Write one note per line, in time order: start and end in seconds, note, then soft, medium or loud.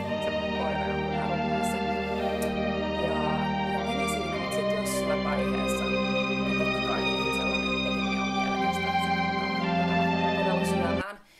0.05 4.33 D#2 medium
0.05 4.29 G3 medium
0.05 4.16 G3 medium
0.05 4.16 A#3 medium
0.05 4.28 G4 medium
0.05 0.58 D#5 medium
0.05 1.11 A#5 medium
0.59 1.13 G5 medium
1.13 2.20 F5 medium
1.13 2.20 A5 medium
2.19 3.26 D#5 medium
2.19 2.73 G5 medium
2.73 3.78 A#5 medium
3.26 3.79 G5 medium
3.79 4.33 F5 medium
3.79 4.33 D6 medium
4.32 8.58 C2 medium
4.32 8.53 G3 medium
4.32 8.54 G3 medium
4.32 8.54 C4 medium
4.32 8.53 G4 medium
4.32 4.85 D#5 medium
4.32 5.39 C6 medium
4.85 5.39 D5 medium
5.37 6.45 C5 medium
5.37 6.44 D#6 loud
6.43 6.98 D#5 medium
6.43 8.02 D#6 loud
6.97 7.51 A#4 medium
7.50 8.04 C5 medium
8.02 9.62 G5 medium
8.02 8.57 D6 loud
8.57 11.01 F1 medium
8.57 11.01 F2 medium
8.57 11.01 G3 medium
8.57 11.01 C4 medium
8.57 11.01 G4 medium
8.57 9.61 C6 loud
9.61 10.14 F5 medium
9.61 10.68 A5 loud
10.14 10.68 D#5 medium
10.66 11.01 D5 medium
10.66 11.01 G5 medium